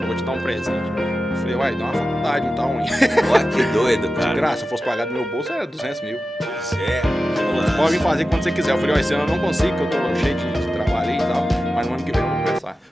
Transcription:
Already playing: C3 F3 G#3 C4 F4 C5
0.02 F2 A#4
0.34 F2 C5
0.66 F2 G#3 C4 F4 C5
0.97 F2 G#3 C4 F4 A#4 C5
1.31 F2
1.61 F2 C5
1.93 D#2 A#2 D#3 G3 A#3 D#4 F4 A#4 F5
2.42 D#2
2.58 D#2
2.90 D#2 D#5
3.21 D#2 G3 D#4 F4 C5
3.53 D#2 G3 D#4 F4 G4 A#4
3.85 D#2 A#4
4.16 A#1 D3 F3 A#3 D4 F4 D5
4.50 D5
4.82 C5
4.99 A#4
5.16 A#4
5.47 C5
5.80 D5
6.40 A#4, snare
6.72 A#4, mid tom
6.88 floor tom
7.03 F2 C3 D#3 F3 G#3 C4 D#4 F4 G#4 C5 D5, kick, crash
7.36 G#3 D#4 F4 C5, closed hi-hat
7.52 F2 C4 D#4 G#4
7.67 F2 C5, kick, snare, closed hi-hat
7.84 C4 D#4 G#4
8.00 F2 D5, closed hi-hat, floor tom
8.32 F2 F3 C4 D#4 G#4 D#5, kick, closed hi-hat
8.48 snare
8.63 F2 G#3 D#4 F4 C5, closed hi-hat
8.79 F3 C4 D#4 G#4
8.95 F2 C5, kick, snare, closed hi-hat
9.11 F3 C4 D#4 G#4
9.28 F2 C5, closed hi-hat, floor tom
9.58 F2 D#3 F3 A#3 D#4 F4 A#4 D#5, kick, closed hi-hat
9.91 A#3 D#4 F4 C5 F5, closed hi-hat
10.06 F2 A#3 D#4 A#4
10.23 F2 D5, kick, snare, closed hi-hat
10.38 A#3 D#4 A#4
10.55 F2 D#5, closed hi-hat, floor tom
10.86 F2 F3 A#3 D#4 A#4 F5, kick, closed hi-hat
11.03 snare
11.18 F2 A#3 D#4 F4 D#5, closed hi-hat
11.34 F3 A#3 D#4 A#4, closed hi-hat
11.50 F2, kick, snare, closed hi-hat
11.66 F3 A#3 D#4 A#4
11.82 F2, closed hi-hat
11.98 closed hi-hat
12.14 D#2 A#2 F3 G3 A#3 D#4 F4 G4 D#5 G5, kick, closed hi-hat
12.45 A#3 F4 G4 D#5, closed hi-hat

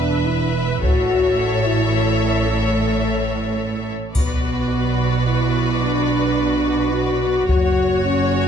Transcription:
Already playing: E1 E2 B4 E5
0.00 D4
0.26 E4
0.81 A1 A2 F#4 A4 C#5 E5, taiko
1.66 E4
2.50 A3
4.15 B1 B2 B3 F#4 B4 D5, taiko, triangle
5.26 E4
5.82 D4
6.93 F#4
7.48 F#1 F#2 F#4 C#5, taiko
8.05 C#4

